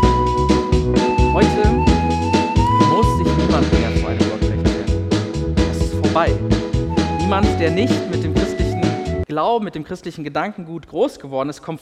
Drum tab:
CC |----------------|----------------|x---------------|----------------|
HH |x-xxx-x-x-x-x-x-|x-xxx-x-x-x-----|--x-x-x-x-x-x-x-|x-x-x-x-x-x-x-x-|
SD |o---o---o---oo--|o---o---o---oooo|o---o---o---o---|o---o---o---o---|
BD |o-----o---o---o-|o-----o---o-----|o-o---o-o-o-----|o-o---o-o-o-----|

CC |----------------|
HH |x-x-x-x-x-x-x-x-|
SD |o---o---o---oo--|
BD |o-------o-o-----|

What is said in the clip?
Heute muss sich niemand mehr vor einem Gott rechtfertigen. Das ist vorbei. Niemand, der nicht mit dem christlichen Glauben, mit dem christlichen Gedankengut groß geworden ist, kommt